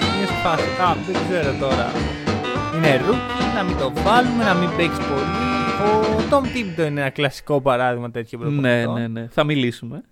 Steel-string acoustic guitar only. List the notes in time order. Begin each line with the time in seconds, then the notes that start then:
0.01 D3 A3 C4 F#4
0.18 C4 F#4
0.29 B2
0.58 A2
0.86 G2
1.13 G3 B3 D4 G4
1.31 D4 G4
1.43 D3
1.70 G3 B3 D4 G4
1.87 D4 G4
1.99 D3
2.26 D3 A3 C4 F#4
2.44 C4 F#4
2.55 A2
2.83 D3 A3 C4 F#4
3.00 C4 F#4
3.12 G2
3.40 G3 B3 D4 G4
3.57 D4 G4
3.68 D3
3.96 G3 B3 D4 G4
4.13 D4 G4
4.24 G2 D3 G3 B3 D4 G4